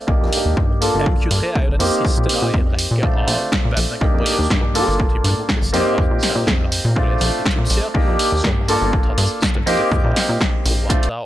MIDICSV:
0, 0, Header, 1, 4, 480
1, 0, Start_track
1, 0, Tempo, 491803
1, 1037, Time_signature, 4, 2, 24, 8
1, 10826, End_track
2, 0, Start_track
2, 0, Title_t, "Grand piano"
2, 0, Program_c, 0, 0
2, 68, Note_on_c, 0, 58, 76
2, 73, Note_on_c, 0, 62, 70
2, 79, Note_on_c, 0, 63, 69
2, 84, Note_on_c, 0, 67, 85
2, 747, Note_off_c, 0, 58, 0
2, 750, Note_off_c, 0, 62, 0
2, 753, Note_off_c, 0, 63, 0
2, 755, Note_off_c, 0, 67, 0
2, 787, Note_on_c, 0, 58, 74
2, 792, Note_on_c, 0, 62, 71
2, 797, Note_on_c, 0, 65, 69
2, 803, Note_on_c, 0, 69, 83
2, 1707, Note_off_c, 0, 58, 0
2, 1709, Note_off_c, 0, 62, 0
2, 1712, Note_off_c, 0, 65, 0
2, 1715, Note_off_c, 0, 69, 0
2, 1748, Note_on_c, 0, 58, 88
2, 1754, Note_on_c, 0, 60, 82
2, 1759, Note_on_c, 0, 63, 80
2, 1763, Note_on_c, 0, 67, 97
2, 2907, Note_off_c, 0, 58, 0
2, 2910, Note_off_c, 0, 60, 0
2, 2912, Note_off_c, 0, 63, 0
2, 2915, Note_off_c, 0, 67, 0
2, 2949, Note_on_c, 0, 57, 74
2, 2955, Note_on_c, 0, 60, 71
2, 2959, Note_on_c, 0, 62, 71
2, 2965, Note_on_c, 0, 65, 85
2, 3867, Note_off_c, 0, 57, 0
2, 3871, Note_off_c, 0, 60, 0
2, 3873, Note_off_c, 0, 62, 0
2, 3876, Note_off_c, 0, 65, 0
2, 3911, Note_on_c, 0, 58, 73
2, 3915, Note_on_c, 0, 62, 69
2, 3920, Note_on_c, 0, 63, 69
2, 3928, Note_on_c, 0, 67, 84
2, 4588, Note_off_c, 0, 58, 0
2, 4591, Note_off_c, 0, 62, 0
2, 4593, Note_off_c, 0, 63, 0
2, 4597, Note_off_c, 0, 67, 0
2, 4629, Note_on_c, 0, 58, 77
2, 4635, Note_on_c, 0, 62, 71
2, 4639, Note_on_c, 0, 65, 71
2, 4644, Note_on_c, 0, 69, 83
2, 5547, Note_off_c, 0, 58, 0
2, 5551, Note_off_c, 0, 62, 0
2, 5553, Note_off_c, 0, 65, 0
2, 5555, Note_off_c, 0, 69, 0
2, 5588, Note_on_c, 0, 58, 86
2, 5593, Note_on_c, 0, 60, 81
2, 5599, Note_on_c, 0, 63, 79
2, 5603, Note_on_c, 0, 67, 97
2, 6747, Note_off_c, 0, 58, 0
2, 6750, Note_off_c, 0, 60, 0
2, 6752, Note_off_c, 0, 63, 0
2, 6755, Note_off_c, 0, 67, 0
2, 6789, Note_on_c, 0, 57, 75
2, 6793, Note_on_c, 0, 60, 69
2, 6799, Note_on_c, 0, 62, 69
2, 6803, Note_on_c, 0, 65, 86
2, 7708, Note_off_c, 0, 57, 0
2, 7710, Note_off_c, 0, 60, 0
2, 7713, Note_off_c, 0, 62, 0
2, 7715, Note_off_c, 0, 65, 0
2, 7750, Note_on_c, 0, 58, 78
2, 7755, Note_on_c, 0, 62, 70
2, 7760, Note_on_c, 0, 63, 68
2, 7766, Note_on_c, 0, 67, 83
2, 8428, Note_off_c, 0, 58, 0
2, 8431, Note_off_c, 0, 62, 0
2, 8433, Note_off_c, 0, 63, 0
2, 8436, Note_off_c, 0, 67, 0
2, 8471, Note_on_c, 0, 58, 76
2, 8476, Note_on_c, 0, 62, 71
2, 8481, Note_on_c, 0, 65, 70
2, 8487, Note_on_c, 0, 69, 84
2, 9389, Note_off_c, 0, 58, 0
2, 9391, Note_off_c, 0, 62, 0
2, 9394, Note_off_c, 0, 65, 0
2, 9397, Note_off_c, 0, 69, 0
2, 9430, Note_on_c, 0, 58, 88
2, 9434, Note_on_c, 0, 60, 83
2, 9439, Note_on_c, 0, 63, 82
2, 9445, Note_on_c, 0, 67, 99
2, 10588, Note_off_c, 0, 58, 0
2, 10590, Note_off_c, 0, 60, 0
2, 10593, Note_off_c, 0, 63, 0
2, 10596, Note_off_c, 0, 67, 0
2, 10631, Note_on_c, 0, 57, 77
2, 10635, Note_on_c, 0, 60, 69
2, 10641, Note_on_c, 0, 62, 71
2, 10646, Note_on_c, 0, 65, 84
2, 10826, Note_off_c, 0, 57, 0
2, 10826, Note_off_c, 0, 60, 0
2, 10826, Note_off_c, 0, 62, 0
2, 10826, Note_off_c, 0, 65, 0
2, 10826, End_track
3, 0, Start_track
3, 0, Title_t, "Analog synth bass"
3, 0, Program_c, 1, 38
3, 77, Note_on_c, 1, 36, 86
3, 177, Note_off_c, 1, 36, 0
3, 204, Note_on_c, 1, 41, 91
3, 294, Note_off_c, 1, 41, 0
3, 445, Note_on_c, 1, 39, 87
3, 534, Note_off_c, 1, 39, 0
3, 556, Note_on_c, 1, 43, 96
3, 881, Note_off_c, 1, 43, 0
3, 924, Note_on_c, 1, 31, 98
3, 1240, Note_off_c, 1, 31, 0
3, 1277, Note_on_c, 1, 43, 97
3, 1377, Note_off_c, 1, 43, 0
3, 1645, Note_on_c, 1, 31, 77
3, 1734, Note_off_c, 1, 31, 0
3, 1758, Note_on_c, 1, 41, 78
3, 1858, Note_off_c, 1, 41, 0
3, 1997, Note_on_c, 1, 41, 87
3, 2097, Note_off_c, 1, 41, 0
3, 2123, Note_on_c, 1, 46, 91
3, 2213, Note_off_c, 1, 46, 0
3, 2363, Note_on_c, 1, 46, 87
3, 2453, Note_off_c, 1, 46, 0
3, 2477, Note_on_c, 1, 41, 99
3, 2801, Note_off_c, 1, 41, 0
3, 2841, Note_on_c, 1, 46, 97
3, 3158, Note_off_c, 1, 46, 0
3, 3195, Note_on_c, 1, 34, 96
3, 3296, Note_off_c, 1, 34, 0
3, 3563, Note_on_c, 1, 46, 76
3, 3653, Note_off_c, 1, 46, 0
3, 3678, Note_on_c, 1, 34, 79
3, 3777, Note_off_c, 1, 34, 0
3, 3917, Note_on_c, 1, 36, 89
3, 4017, Note_off_c, 1, 36, 0
3, 4043, Note_on_c, 1, 41, 94
3, 4133, Note_off_c, 1, 41, 0
3, 4282, Note_on_c, 1, 39, 88
3, 4373, Note_off_c, 1, 39, 0
3, 4396, Note_on_c, 1, 43, 96
3, 4721, Note_off_c, 1, 43, 0
3, 4764, Note_on_c, 1, 31, 96
3, 5079, Note_off_c, 1, 31, 0
3, 5116, Note_on_c, 1, 43, 99
3, 5216, Note_off_c, 1, 43, 0
3, 5483, Note_on_c, 1, 31, 76
3, 5573, Note_off_c, 1, 31, 0
3, 5597, Note_on_c, 1, 41, 81
3, 5697, Note_off_c, 1, 41, 0
3, 5836, Note_on_c, 1, 41, 86
3, 5937, Note_off_c, 1, 41, 0
3, 5963, Note_on_c, 1, 46, 92
3, 6053, Note_off_c, 1, 46, 0
3, 6202, Note_on_c, 1, 46, 86
3, 6293, Note_off_c, 1, 46, 0
3, 6315, Note_on_c, 1, 41, 96
3, 6640, Note_off_c, 1, 41, 0
3, 6684, Note_on_c, 1, 46, 98
3, 6999, Note_off_c, 1, 46, 0
3, 7037, Note_on_c, 1, 34, 100
3, 7137, Note_off_c, 1, 34, 0
3, 7403, Note_on_c, 1, 46, 77
3, 7493, Note_off_c, 1, 46, 0
3, 7517, Note_on_c, 1, 34, 79
3, 7617, Note_off_c, 1, 34, 0
3, 7756, Note_on_c, 1, 36, 86
3, 7857, Note_off_c, 1, 36, 0
3, 7883, Note_on_c, 1, 41, 95
3, 7973, Note_off_c, 1, 41, 0
3, 8123, Note_on_c, 1, 39, 90
3, 8213, Note_off_c, 1, 39, 0
3, 8237, Note_on_c, 1, 43, 99
3, 8561, Note_off_c, 1, 43, 0
3, 8603, Note_on_c, 1, 31, 97
3, 8919, Note_off_c, 1, 31, 0
3, 8957, Note_on_c, 1, 43, 98
3, 9057, Note_off_c, 1, 43, 0
3, 9323, Note_on_c, 1, 31, 78
3, 9414, Note_off_c, 1, 31, 0
3, 9436, Note_on_c, 1, 41, 81
3, 9536, Note_off_c, 1, 41, 0
3, 9677, Note_on_c, 1, 41, 85
3, 9777, Note_off_c, 1, 41, 0
3, 9802, Note_on_c, 1, 46, 92
3, 9893, Note_off_c, 1, 46, 0
3, 10043, Note_on_c, 1, 46, 90
3, 10134, Note_off_c, 1, 46, 0
3, 10398, Note_on_c, 1, 34, 83
3, 10722, Note_off_c, 1, 34, 0
3, 10826, End_track
4, 0, Start_track
4, 0, Title_t, "Drums"
4, 77, Note_on_c, 9, 36, 119
4, 174, Note_off_c, 9, 36, 0
4, 318, Note_on_c, 9, 46, 103
4, 415, Note_off_c, 9, 46, 0
4, 557, Note_on_c, 9, 36, 119
4, 654, Note_off_c, 9, 36, 0
4, 798, Note_on_c, 9, 46, 93
4, 895, Note_off_c, 9, 46, 0
4, 1037, Note_on_c, 9, 36, 120
4, 1134, Note_off_c, 9, 36, 0
4, 1277, Note_on_c, 9, 46, 107
4, 1374, Note_off_c, 9, 46, 0
4, 1517, Note_on_c, 9, 36, 120
4, 1615, Note_off_c, 9, 36, 0
4, 1757, Note_on_c, 9, 46, 90
4, 1855, Note_off_c, 9, 46, 0
4, 1997, Note_on_c, 9, 36, 118
4, 2095, Note_off_c, 9, 36, 0
4, 2238, Note_on_c, 9, 46, 102
4, 2335, Note_off_c, 9, 46, 0
4, 2477, Note_on_c, 9, 36, 121
4, 2575, Note_off_c, 9, 36, 0
4, 2719, Note_on_c, 9, 46, 92
4, 2816, Note_off_c, 9, 46, 0
4, 2957, Note_on_c, 9, 36, 113
4, 3055, Note_off_c, 9, 36, 0
4, 3198, Note_on_c, 9, 46, 101
4, 3296, Note_off_c, 9, 46, 0
4, 3437, Note_on_c, 9, 36, 115
4, 3441, Note_on_c, 9, 38, 105
4, 3534, Note_off_c, 9, 36, 0
4, 3539, Note_off_c, 9, 38, 0
4, 3677, Note_on_c, 9, 46, 88
4, 3774, Note_off_c, 9, 46, 0
4, 3917, Note_on_c, 9, 36, 115
4, 4014, Note_off_c, 9, 36, 0
4, 4157, Note_on_c, 9, 46, 100
4, 4254, Note_off_c, 9, 46, 0
4, 4396, Note_on_c, 9, 36, 115
4, 4402, Note_on_c, 9, 38, 107
4, 4494, Note_off_c, 9, 36, 0
4, 4500, Note_off_c, 9, 38, 0
4, 4638, Note_on_c, 9, 46, 90
4, 4735, Note_off_c, 9, 46, 0
4, 4877, Note_on_c, 9, 36, 110
4, 4974, Note_off_c, 9, 36, 0
4, 5119, Note_on_c, 9, 46, 96
4, 5216, Note_off_c, 9, 46, 0
4, 5356, Note_on_c, 9, 36, 110
4, 5361, Note_on_c, 9, 38, 105
4, 5454, Note_off_c, 9, 36, 0
4, 5459, Note_off_c, 9, 38, 0
4, 5599, Note_on_c, 9, 46, 85
4, 5697, Note_off_c, 9, 46, 0
4, 5836, Note_on_c, 9, 36, 111
4, 5934, Note_off_c, 9, 36, 0
4, 6078, Note_on_c, 9, 46, 99
4, 6082, Note_on_c, 9, 38, 57
4, 6176, Note_off_c, 9, 46, 0
4, 6180, Note_off_c, 9, 38, 0
4, 6316, Note_on_c, 9, 36, 112
4, 6323, Note_on_c, 9, 38, 108
4, 6414, Note_off_c, 9, 36, 0
4, 6420, Note_off_c, 9, 38, 0
4, 6558, Note_on_c, 9, 46, 88
4, 6656, Note_off_c, 9, 46, 0
4, 6796, Note_on_c, 9, 36, 107
4, 6894, Note_off_c, 9, 36, 0
4, 7038, Note_on_c, 9, 46, 95
4, 7135, Note_off_c, 9, 46, 0
4, 7276, Note_on_c, 9, 36, 110
4, 7281, Note_on_c, 9, 38, 109
4, 7374, Note_off_c, 9, 36, 0
4, 7379, Note_off_c, 9, 38, 0
4, 7515, Note_on_c, 9, 46, 84
4, 7613, Note_off_c, 9, 46, 0
4, 7756, Note_on_c, 9, 36, 109
4, 7854, Note_off_c, 9, 36, 0
4, 7996, Note_on_c, 9, 46, 97
4, 8094, Note_off_c, 9, 46, 0
4, 8237, Note_on_c, 9, 36, 110
4, 8240, Note_on_c, 9, 38, 109
4, 8335, Note_off_c, 9, 36, 0
4, 8337, Note_off_c, 9, 38, 0
4, 8476, Note_on_c, 9, 46, 84
4, 8574, Note_off_c, 9, 46, 0
4, 8717, Note_on_c, 9, 36, 114
4, 8815, Note_off_c, 9, 36, 0
4, 8957, Note_on_c, 9, 46, 101
4, 9055, Note_off_c, 9, 46, 0
4, 9197, Note_on_c, 9, 36, 113
4, 9201, Note_on_c, 9, 38, 113
4, 9295, Note_off_c, 9, 36, 0
4, 9299, Note_off_c, 9, 38, 0
4, 9438, Note_on_c, 9, 46, 85
4, 9535, Note_off_c, 9, 46, 0
4, 9678, Note_on_c, 9, 36, 113
4, 9775, Note_off_c, 9, 36, 0
4, 9919, Note_on_c, 9, 46, 95
4, 9923, Note_on_c, 9, 38, 61
4, 10017, Note_off_c, 9, 46, 0
4, 10021, Note_off_c, 9, 38, 0
4, 10157, Note_on_c, 9, 36, 111
4, 10163, Note_on_c, 9, 38, 112
4, 10255, Note_off_c, 9, 36, 0
4, 10261, Note_off_c, 9, 38, 0
4, 10400, Note_on_c, 9, 46, 88
4, 10498, Note_off_c, 9, 46, 0
4, 10637, Note_on_c, 9, 36, 115
4, 10639, Note_on_c, 9, 42, 79
4, 10735, Note_off_c, 9, 36, 0
4, 10736, Note_off_c, 9, 42, 0
4, 10765, Note_on_c, 9, 42, 52
4, 10826, Note_off_c, 9, 42, 0
4, 10826, End_track
0, 0, End_of_file